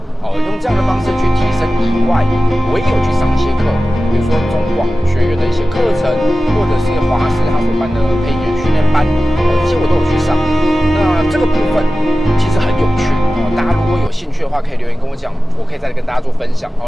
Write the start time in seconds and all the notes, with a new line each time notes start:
0.33 D#4
0.67 G#1 G#2 D#3 F3 G#3 C4 F4
1.04 F3 G#3 C4 F4
1.22 G#1 F3 G#3 C4 F4
1.40 G#2 D#3 F3 G#3 C4 F4
1.76 F3 G#3 A#3 C4 F4
1.94 F3 G#3 C4 F4
2.14 G#1 C4
2.30 F3 G#3 C4 F4
2.47 F3 G#3 C4 F4
2.66 F3 G#3 C4 F4
2.84 F#1 G#2 D#3 F3 G#3 C4 F4
3.21 C2
3.38 F3 G#3 C4 F4
3.57 F1 F2 C3 D#3 G#3 C4 F4
3.93 D#3 G#3 A#3 C4 F4
4.11 F1 D#3 G#3 C4 F4
4.30 F2 C3 D#3 G#3 C4 F4
4.65 D#3 G#3 C4 F4
4.83 D#3 G#3 C4 F4
5.02 F1
5.20 D#3 G#3 C4 F4
5.38 D#3 G#3 C4 F4
5.56 D#3 G#3 C4 F4
5.73 F2 C3 D#3 G#3 C4 F4
6.13 D#4
6.28 D#3 G#3 C4 F4
6.46 G#1 G#2 D#3 F3 G#3 C4 F4
6.83 F3 G#3 C4 F4
7.01 G#1 F3 G#3 C4 F4
7.18 G#2 D#3 F3 G#3 C4 F4
7.55 F3 G#3 A#3 C4 F4
7.73 F3 G#3 C4 F4
7.92 G#1 C4
8.08 F3 G#3 C4 F4
8.27 F3 G#3 C4 F4
8.45 F3 G#3 C4 F4
8.63 F#1 G#2 D#3 F3 G#3 C4 D#4 F4
9.00 C2
9.17 F3 G#3 C4 F4
9.36 F1 F2 C3 D#3 G#3 C4 F4
9.72 D#3 G#3 C4 D#4 F4
9.89 F1 D#3 G#3 C4 F4
10.08 F2 C3 D#3 G#3 C4 F4
10.44 D#3 G#3 C4 F4
10.62 D#3 G#3 C4 F4
10.81 F1
10.99 D#3 G#3 C4 F4
11.17 D#3 G#3 C4 F4
11.35 D#3 G#3 C4 F4
11.52 F2 C3 D#3 G#3 C4 F4
11.92 D#4
12.06 D#3 G#3 C4 F4
12.25 G#1 G#2 D#3 F3 G#3 C4 F4
12.29 C4
12.60 F3 G#3 C4 F4
12.78 G#1 F3 G#3 C4 F4
12.97 G#2 D#3 F3 G#3 C4 F4
13.33 F3 G#3 A#3 C4 F4
13.51 F3 G#3 C4 F4
13.70 G#1 C4
13.87 F3 G#3 C4 F4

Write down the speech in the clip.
哦，用这样的方式去提升以外，我也有去上一些课，比如说中广学院的一些课程，或者是华视他所办的配音员训练班，哦，这些我都有去上。那这个部分其实很有趣哦，大家如果有兴趣的话，可以留言跟我讲，我可以再跟大家做分享哦。